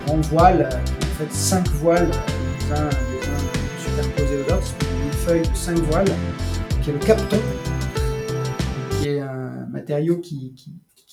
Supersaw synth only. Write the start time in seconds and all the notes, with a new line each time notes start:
Already playing: C3 G3 B3 E4 G4
1.66 F3 A3 A4
6.71 G3 B3 G4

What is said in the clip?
voile qui est en fait cinq voiles, les uns, les uns superposés aux autres, espèce de millefeuille de cinq voiles, qui est le capton, qui est un matériau qui,